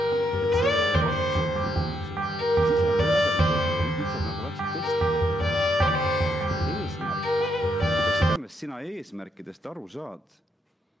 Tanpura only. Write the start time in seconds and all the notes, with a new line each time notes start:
Already playing: G2 D3 G3
0.33 G2
0.93 D3
1.55 G3
2.16 G3
2.77 G2
3.38 D3
4.00 G3
4.60 G3
5.20 G2
5.82 D3
6.41 G3
7.02 G3
7.62 G2
8.22 D3